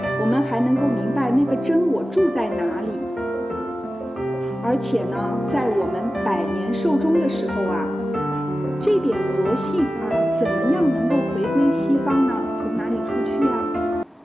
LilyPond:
<<
  \new Staff \with { instrumentName = "Grand piano" } { \time 3/4 \key c \major \tempo 4 = 91 d''4 c''4 r4 | \key f \major d''8 c''4 bes'8 a'4 | g'4. f'8 g'8 f'8 | d''8 d''4 c''8 bes'4 |
a'4. g'8 a'8 g'8 | \key c \major e''8 d''4 c''8 b'4 | a'4. g'8 a'8 f'8 | }
  \new Staff \with { instrumentName = "Grand piano" } { \time 3/4 \key c \major c4 <g c' e'>4 <g c' e'>4 | \key f \major f16 f'16 a16 c'16 f16 f'16 a16 c'16 f16 f'16 a16 c'16 | c16 c'16 g16 bes16 c16 c'16 g16 bes16 f16 f'16 a16 c'16 | g16 d'16 g16 bes16 g16 d'16 g16 bes16 g16 d'16 g16 bes16 |
d16 d'16 fis16 c'16 d16 d'16 fis16 c'16 g16 d'16 g16 bes16 | \key c \major e16 e'16 g16 c'16 e16 e'16 g16 c'16 e16 e'16 g16 c'16 | f16 d'16 a16 d'16 f16 a16 d'16 a16 f16 d'16 a16 d'16 | }
>>